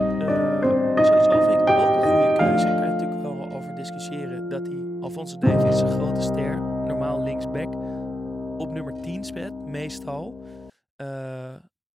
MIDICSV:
0, 0, Header, 1, 2, 480
1, 0, Start_track
1, 0, Key_signature, -3, "minor"
1, 0, Tempo, 705882
1, 1635, Tempo, 743494
1, 1636, Time_signature, 4, 2, 24, 8
1, 2595, Tempo, 786370
1, 3555, Tempo, 811908
1, 6650, End_track
2, 0, Start_track
2, 0, Title_t, "Upright piano"
2, 0, Program_c, 0, 0
2, 0, Control_c, 0, 64, 127
2, 0, Note_on_c, 0, 55, 44
2, 0, Note_on_c, 0, 60, 42
2, 0, Note_on_c, 0, 63, 62
2, 0, Note_on_c, 0, 75, 73
2, 169, Note_off_c, 0, 63, 0
2, 189, Note_on_c, 0, 74, 70
2, 199, Note_on_c, 0, 62, 52
2, 205, Note_off_c, 0, 75, 0
2, 416, Note_off_c, 0, 62, 0
2, 425, Note_on_c, 0, 72, 69
2, 434, Note_off_c, 0, 74, 0
2, 437, Note_off_c, 0, 60, 0
2, 437, Note_on_c, 0, 60, 54
2, 654, Note_off_c, 0, 60, 0
2, 662, Note_on_c, 0, 75, 80
2, 672, Note_off_c, 0, 72, 0
2, 672, Note_on_c, 0, 63, 61
2, 888, Note_off_c, 0, 75, 0
2, 892, Note_off_c, 0, 63, 0
2, 898, Note_on_c, 0, 75, 76
2, 911, Note_on_c, 0, 63, 59
2, 1126, Note_off_c, 0, 75, 0
2, 1133, Note_off_c, 0, 63, 0
2, 1138, Note_on_c, 0, 79, 92
2, 1150, Note_on_c, 0, 67, 69
2, 1375, Note_off_c, 0, 67, 0
2, 1382, Note_on_c, 0, 75, 71
2, 1393, Note_off_c, 0, 79, 0
2, 1396, Note_on_c, 0, 63, 55
2, 1438, Note_off_c, 0, 75, 0
2, 1450, Note_off_c, 0, 63, 0
2, 1627, Note_on_c, 0, 77, 77
2, 1632, Note_on_c, 0, 53, 44
2, 1636, Note_on_c, 0, 57, 41
2, 1639, Note_on_c, 0, 62, 49
2, 1641, Note_on_c, 0, 65, 56
2, 1643, Control_c, 0, 64, 0
2, 1644, Note_off_c, 0, 55, 0
2, 1776, Control_c, 0, 64, 127
2, 2324, Note_off_c, 0, 53, 0
2, 2326, Note_off_c, 0, 57, 0
2, 2327, Note_off_c, 0, 62, 0
2, 3281, Note_off_c, 0, 77, 0
2, 3288, Note_off_c, 0, 65, 0
2, 3535, Note_on_c, 0, 60, 63
2, 3550, Note_on_c, 0, 63, 58
2, 3556, Note_on_c, 0, 36, 57
2, 3562, Control_c, 0, 64, 0
2, 3562, Note_on_c, 0, 67, 52
2, 3575, Note_on_c, 0, 75, 66
2, 3654, Control_c, 0, 64, 127
2, 5587, Note_off_c, 0, 60, 0
2, 5601, Note_off_c, 0, 63, 0
2, 5607, Note_off_c, 0, 36, 0
2, 5614, Note_off_c, 0, 67, 0
2, 5626, Note_off_c, 0, 75, 0
2, 6650, End_track
0, 0, End_of_file